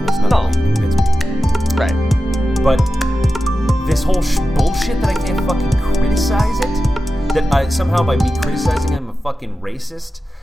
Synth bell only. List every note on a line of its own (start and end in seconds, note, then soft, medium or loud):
0.09 0.30 G5 medium
0.98 1.41 G5 medium
1.44 1.65 A5 medium
2.78 3.00 B5 medium
3.01 3.44 C6 medium
3.47 3.68 D6 medium
3.69 3.90 C6 medium
4.59 5.02 G5 medium
5.04 5.26 A5 medium
6.39 6.61 B5 medium
6.62 7.26 A5 medium
7.30 7.51 G5 medium
8.20 8.63 G5 medium
8.66 8.87 A5 medium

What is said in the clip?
That's not No. the way you convince people. Right. But this whole sh- bullshit that I can't fucking criticize it, that I, somehow by me criticizing I'm a fucking racist.